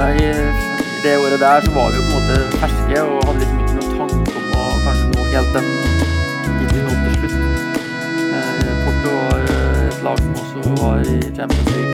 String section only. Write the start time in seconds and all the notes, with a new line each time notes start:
Already playing: A3 G#5
1.65 C4 F#4
5.13 E3 B3 E4
8.61 C#4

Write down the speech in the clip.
i, i, det året der så var vi jo på en måte ferske og hadde liksom ikke noen tanke om å kanskje nå helt den, dit vi nådde til slutt. Eh, Porto var eh, et lag som også var i Champions League